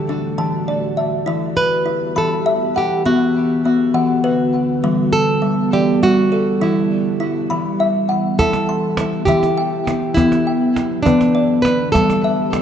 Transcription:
Already playing: D3 E3 A3 F#4 A4
0.09 D4
0.38 E3 A5
0.68 D5
0.97 E5
1.26 E3 B3 E4 G4
1.57 B4
1.86 E4
2.16 E3 A4 B5
2.46 E5
2.76 G4 F#5
3.06 D3 E3 B3 F#4
3.65 B3
3.94 E3 F#5
4.24 B4
4.83 E3 G3
5.13 A4
5.42 G3
5.73 E3 G4 D5
6.03 G3 F#4
6.32 A4
6.61 E3 E4
7.20 E4
7.50 E3 B5
7.80 E5
8.09 F#5
8.39 E3 B3 E4 G4 A4, cajon bass, cajon slap
8.53 cajon slap
8.69 C6
8.97 cajon slap
9.13 cajon slap
9.25 E3 E4 G4 E5, cajon bass
9.43 cajon slap
9.57 G5
9.87 cajon slap
10.02 cajon slap
10.14 D3 E3 B3 E4, cajon bass, cajon slap
10.19 F#3
10.32 cajon slap
10.47 G5
10.76 cajon slap
10.91 cajon slap
11.03 E3 B3 D4 B4, cajon bass
11.21 cajon slap
11.35 D5
11.62 B4, cajon slap
11.80 cajon slap
11.92 E3 G3 G4 A4, cajon bass, cajon slap
12.10 cajon slap
12.24 E5
12.53 cajon slap

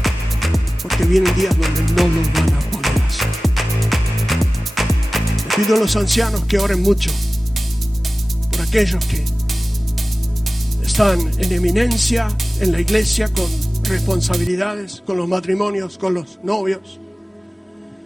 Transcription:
0.06 A1, kick, clap, closed hi-hat, cabasa
0.20 cabasa
0.31 cabasa
0.43 E2, clap, closed hi-hat, cabasa
0.54 kick, closed hi-hat, cabasa
0.67 A1, closed hi-hat, cabasa
0.79 cabasa
0.91 A1, clap, closed hi-hat, cabasa
1.02 kick, closed hi-hat, cabasa
1.16 closed hi-hat, cabasa
1.27 A1, clap, cabasa
1.40 closed hi-hat, cabasa
1.51 kick, closed hi-hat, cabasa
1.64 A1, clap, cabasa
1.76 cabasa
1.88 closed hi-hat, cabasa
1.99 A1, kick, clap, closed hi-hat, cabasa
2.13 cabasa
2.24 cabasa
2.36 E2, clap, closed hi-hat, cabasa
2.48 kick, closed hi-hat, cabasa
2.61 A1, closed hi-hat, cabasa
2.73 cabasa
2.85 A1, clap, closed hi-hat, cabasa
2.96 kick, closed hi-hat, cabasa
3.09 closed hi-hat, cabasa
3.20 A1, clap, cabasa
3.34 closed hi-hat, cabasa
3.44 kick, closed hi-hat, cabasa
3.57 A1, clap, cabasa
3.70 cabasa
3.82 closed hi-hat, cabasa
3.93 A1, kick, clap, closed hi-hat, cabasa
4.06 closed hi-hat, cabasa
4.18 cabasa
4.30 E2, clap, closed hi-hat, cabasa
4.41 kick, closed hi-hat, cabasa
4.54 A1, closed hi-hat, cabasa
4.66 cabasa
4.78 A1, clap, closed hi-hat, cabasa
4.90 kick, closed hi-hat, cabasa
5.03 closed hi-hat, cabasa
5.14 A1, clap, cabasa
5.27 closed hi-hat, cabasa
5.39 closed hi-hat, cabasa
5.52 clap, closed hi-hat, cabasa
5.63 cabasa
5.76 closed hi-hat, cabasa
5.87 A1, cabasa
6.00 cabasa
6.11 open hi-hat, cabasa
6.25 cabasa
6.36 cabasa
6.49 cabasa
6.59 open hi-hat, cabasa
6.73 cabasa
6.85 cabasa
6.97 cabasa
7.08 open hi-hat, cabasa
7.22 cabasa
7.33 cabasa
7.46 cabasa
7.56 open hi-hat, cabasa
7.70 cabasa
7.82 cabasa
7.94 cabasa
8.05 open hi-hat, cabasa
8.18 cabasa
8.30 cabasa
8.43 cabasa
8.53 open hi-hat, cabasa
8.67 cabasa
8.78 cabasa
8.91 cabasa
9.01 open hi-hat, cabasa
9.15 cabasa
9.26 cabasa
9.39 cabasa
9.49 open hi-hat, cabasa
9.63 cabasa
9.74 cabasa
9.87 cabasa
9.98 open hi-hat, cabasa
10.12 cabasa
10.23 cabasa
10.36 cabasa
10.46 open hi-hat, cabasa
10.60 cabasa
10.71 cabasa
10.84 cabasa
10.95 open hi-hat, cabasa
11.08 cabasa
11.20 cabasa
11.33 cabasa
11.43 open hi-hat, cabasa
11.57 cabasa
11.68 cabasa
11.81 cabasa
11.91 open hi-hat, cabasa
12.05 cabasa
12.16 cabasa
12.29 cabasa
12.40 open hi-hat, cabasa
12.54 cabasa
12.64 cabasa
12.78 cabasa
12.88 open hi-hat, cabasa
13.02 cabasa
13.13 cabasa
13.26 cabasa
13.37 open hi-hat, cabasa
13.50 cabasa
13.60 A1, cabasa
13.75 cabasa
13.85 open hi-hat, cabasa
13.99 cabasa
14.10 cabasa
14.23 cabasa
14.34 open hi-hat, cabasa

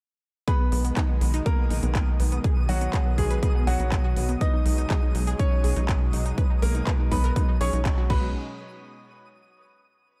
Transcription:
0.48 B2 D#3 G#3 B3 G#4 B4 B5 D#6, kick, closed hi-hat
0.60 B3
0.72 B1 B3, open hi-hat
0.85 B3, closed hi-hat
0.97 D#4, kick, clap, closed hi-hat
1.09 B3
1.21 B1 B3, open hi-hat
1.34 D#4, closed hi-hat
1.46 A#3 B3 A#4 A#5, kick, closed hi-hat
1.59 B3
1.71 B1 D#4, open hi-hat
1.83 B1 B3, closed hi-hat
1.95 B3, kick, clap, closed hi-hat
2.20 B1 B3, open hi-hat
2.32 B3, closed hi-hat
2.44 F#3 G#4, kick, closed hi-hat
2.57 B3
2.69 B1 F#3 F#4 F#5, open hi-hat
2.81 B3, closed hi-hat
2.94 G#4, kick, clap, closed hi-hat
3.06 B3
3.18 B1 G#3 B3 G#4 G#5, kick, open hi-hat
3.31 B4, closed hi-hat
3.43 B3, kick, closed hi-hat
3.55 B3
3.67 B1 F#3 F#4 G#4 F#5, open hi-hat
3.80 B1 B3, closed hi-hat
3.92 B3, kick, clap, closed hi-hat
4.04 F#4
4.16 B1 B3, open hi-hat
4.29 B3, closed hi-hat
4.41 G#3 D#4 B4 D#5 D#6, kick, closed hi-hat
4.54 D#4
4.66 B1 D#4, open hi-hat
4.78 D#4, closed hi-hat
4.90 G#4, kick, clap, closed hi-hat
5.03 D#4
5.15 B1 D#4, open hi-hat
5.27 G#4, closed hi-hat
5.39 C#4 D#4 C#5 C#6, kick, closed hi-hat
5.52 D#4
5.64 B1 G#4, open hi-hat
5.76 B1 D#4, closed hi-hat
5.89 D#4, kick, clap, closed hi-hat
6.13 B1 D#4, open hi-hat
6.26 D#4, closed hi-hat
6.38 B4, kick, closed hi-hat
6.50 D#4
6.62 B1 A#3 A#4 A#5, open hi-hat
6.75 D#4, closed hi-hat
6.87 B4, kick, clap, closed hi-hat
6.99 D#4
7.12 B1 B3 D#4 B4 B5, kick, open hi-hat
7.24 A#4, closed hi-hat
7.36 D#4, kick, closed hi-hat
7.49 D#4
7.61 B1 C#4 G#4 C#5 C#6, open hi-hat
7.73 B1 D#4, closed hi-hat
7.85 D#4, kick, clap, closed hi-hat
7.98 F#4
8.10 B1 B2 F#3 G#3 C#4 D#4 F#4 B4 B5, kick, crash

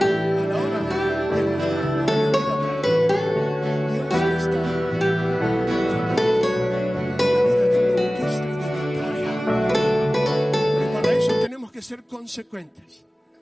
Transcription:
Already playing: A4 A5
0.01 A1 A2 E3 G3 A3 D4 E4 G4 D5 E5 G5
0.41 G3 D4 E4
0.53 A2 E3 G3 D4 E4
0.78 E1 E3 G3 D4 E4
0.90 G4
1.04 E3 G3 D4 E4
1.17 G3 D4 E4
1.30 F#1 E3 G3 A3 D4 E4 G4 D5
1.44 G3 D4 E4
1.49 F#4
1.58 A2 E3 G3 D4 E4
1.83 C#2
1.95 G3 D4 E4
2.07 D2 D3 A3 C#4 D4 F#4 A4 C#5 F#5 C#6
2.34 C#5
2.45 D2 A3 C#4 F#4
2.59 D3 A3 C#4 F#4
2.83 A1 D3 A3 B4
2.87 C#4 F#4
2.97 A3 C#4 F#4
3.09 D3 A3 C#4 A4
3.14 F#4
3.24 A3 C#4 F#4
3.35 D2 D3 A3 C#4 D4 F#4 C#5
3.62 D3 A3 C#4 F#4
3.99 A3 C#4 F#4
4.11 E2 B2 E3 G3 B3 E4 G4 B4 E5 F#5 B5
4.51 E3 G3 B3 F#4
4.62 E2 B2 E3 G3 B3 F#4
4.88 A1 E3 G3 B3 F#4
5.01 G4
5.15 E3 G3 B3 F#4
5.27 E3 G3 B3 F#4
5.40 B1 E3 G3 B3 E4 F#4 A4 F#5
5.54 E3 G3 B3 F#4
5.67 E2 B2 E3 G3 B3 F#4
5.92 A1
6.06 E3 G3 B3 F#4
6.17 B2 F#3 A3 C#4 D4 F#4 A4 B4 F#5 B5
6.23 D4
6.43 C#5
6.56 B1 A3 D4 F#4
6.69 B2 F#3 A3 D4 F#4
6.94 F#1 F#3 A3 D4 F#4
7.07 A3 D4 F#4
7.19 F#3 A3 D4 F#4 B4
7.32 A3 D4 F#4
7.44 B1 F#3 A3 D4 F#4 C#5
7.48 F#4
7.70 B2 F#3 A3 D4 F#4
7.97 F#4
8.10 A3 D4 F#4
8.21 D2 D3 A3 D4 F#4 D5 D6
8.60 A3 D4 F#4
8.72 D3 A3 D4 F#4
8.97 A1 D3 A3 D4 F#4
9.10 A3 D4 F#4
9.23 D3 A3 D4 F#4
9.37 A3 D4 F#4
9.47 B1 D3 A3 D4 F#4 E5
9.52 A3 D4 F#4
9.62 A3 D4 F#4
9.69 B4
9.74 D3 A3 D4 F#4 A4
10.01 C#2
10.13 A3 D4 F#4 B4
10.25 D2 D3 A3 C#4 D4 F#4 A4 C#5
10.51 D3 A3 C#4 F#4 A4
10.64 D2
10.76 D3 A3 C#4 F#4
11.02 A1 D3 A3 C#4 F#4 B4
11.15 A3 C#4 F#4
11.27 A3 D4 F#4 A4 B4
11.41 A3 C#4 F#4

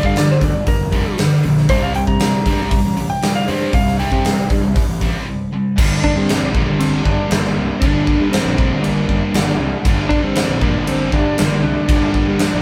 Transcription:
Already playing: G2 D3 G3
0.03 G2 F5, kick
0.16 G2 D3 D5, snare, open hi-hat
0.31 C5
0.41 D2 G2 D3 D5, kick, open hi-hat
0.56 G1
0.66 G2 D3 A#4, kick, open hi-hat
0.81 F1
0.92 G2 D3 G3, kick, open hi-hat
1.18 G2 D3, snare, open hi-hat
1.43 A#1 G2 D3, open hi-hat
1.57 snare
1.69 C2 C3 G3 C4 C5, kick, open hi-hat
1.82 F5
1.94 C3 G3 G5, open hi-hat
2.07 C3 A#5, kick
2.19 C3 G3, snare, open hi-hat
2.45 G2 C3 G3 C4, kick, open hi-hat
2.60 C2
2.71 C3 G3, kick, open hi-hat
2.85 A1
2.97 C3 G3, open hi-hat
3.10 G5
3.22 C3 G3, snare, open hi-hat
3.35 F5
3.48 G2 C3 G3 C4 C5, open hi-hat
3.73 C2 C3 G3 F5, kick, open hi-hat
3.87 snare
3.98 C3 G3 C4 G5, open hi-hat
4.12 C3, kick
4.24 C3 G3, snare, open hi-hat
4.50 G2 C3 G3, kick, open hi-hat
4.64 C2
4.74 C3 G3, kick, open hi-hat
4.88 A1
5.00 C3 G3 C4, kick, open hi-hat
5.25 C3 G3
5.52 C3 G3
5.76 G1 G2 D3 G3 A#3 D4 A#4, kick, crash
6.03 G3 A#3 D4 A#4, kick
6.16 G2 C4
6.29 G3 A#3 D4 A#4, snare, crash
6.42 A#1
6.54 G2 D3 G3 A#3 D4 A#4, kick
6.68 G1
6.79 C4, crash
7.05 G1 G3 A#3 D4 A#4, kick
7.29 G1 G2 D3 G3 A#3 D4 A#4, snare, crash
7.45 snare
7.58 C2
7.80 G1 G2 D3 G3 A#3 D4 A#4, kick, crash
8.06 G3 A#3 D4 A#4, kick
8.20 G2
8.31 G3 A#3 C4 D4 A#4, snare, crash
8.45 A#1
8.56 G2 D3 G3 A#3 D4 A#4, kick
8.71 G1
8.82 A#3, crash
9.08 G1 G3 A#3 D4 A#4, kick
9.34 G1 G2 D3 G3 A#3 D4 A#4, snare, crash
9.48 snare
9.60 C2
9.84 G1 G2 D3 G3 A#3 D4 A#4, kick, crash
10.09 G3 A#3 D4 A#4, kick
10.23 G2 C4
10.35 G3 A#3 D4 A#4, snare, crash
10.49 A#1
10.61 G2 D3 G3 A#3 D4 A#4, kick
10.75 G1
10.87 C4, crash
11.12 G1 G3 A#3 D4 A#4, kick
11.38 G1 G2 D3 G3 A#3 D4 A#4, snare, crash
11.63 C2 D4
11.88 G1 G2 D3 G3 A#3 D4 A#4, kick, crash
12.14 G3 A#3 D4 A#4, kick
12.27 G2
12.39 G3 A#3 D4 A#4, snare, crash
12.53 A#1

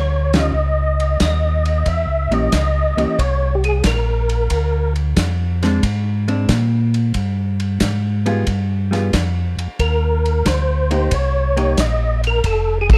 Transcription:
Already playing: D2 C#5
0.33 D#3 G3 C#4 F4 D#5, snare, ride
0.53 C#2
1.00 ride
1.20 D#2 D#5, kick, snare, hi-hat pedal, ride
1.65 ride
1.85 E2 E5, kick, ride
2.06 C#2
2.28 A#1 E3 A#3, ride
2.32 C#4 G4 D#5
2.52 C#2, kick, snare, hi-hat pedal, ride
2.96 C#2 E3 A#3 C#4 G4, ride
3.18 C2 C#5, kick, ride
3.55 G4
3.64 G#4, ride
3.84 A#1 A#4, kick, snare, hi-hat pedal, ride
4.29 ride
4.50 D2, kick, ride
4.96 ride
5.16 F2, kick, snare, hi-hat pedal, ride
5.63 G#3 C4 D4, snare, ride
5.83 G#2, kick, ride
6.28 G#3 C4 D4, ride
6.49 A#2, kick, snare, hi-hat pedal, ride
6.94 ride
7.14 G2, kick, ride
7.60 ride
7.80 G#2, kick, snare, hi-hat pedal, ride
8.26 G3 B3 F4 G#4, ride
8.47 G2, kick, ride
8.91 G3 B3 F4 G#4, snare, ride
9.13 F2, kick, snare, hi-hat pedal, ride
9.57 F2, ride
9.79 D#2 A#4, kick, ride
10.26 ride
10.45 D2 C5, kick, snare, hi-hat pedal, ride
10.91 A#3 D#4 G4, ride
11.11 C2 C#5, kick, ride
11.57 A#3 D#4 G4, ride
11.77 A#1 D#5, kick, snare, hi-hat pedal, ride
12.24 A#4, ride
12.44 F1 A4, kick, ride
12.81 G#4
12.90 A4, kick, crash

